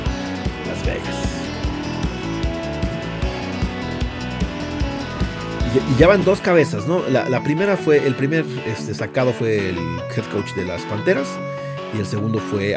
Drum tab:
CC |x---------------|----------------|x---------------|----------------|
HH |--xxx-xxx-xxxxxx|xxxxxxxxxxxxxxx-|--xxx-xxx-xxxxxx|xxxxxxxxxxxx----|
SD |----o-------o-o-|----o-------o---|----o-------o-o-|----o-------o-o-|
BD |o---o---o---o---|o---o---o---o---|o---o---o---o---|o---o---o---o---|

CC |----------------|----------------|----------------|----------------|
HH |----------------|----------------|----------------|----------------|
SD |----------------|----------------|----------------|----------------|
BD |----------------|----------------|----------------|----------------|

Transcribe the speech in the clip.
Las Vegas. Definitivamente, seguro sí. Una Y, ya van dos cabezas, ¿no? La, primera fue, el primer este, sacado fue el head coach de las Panteras Y el segundo fue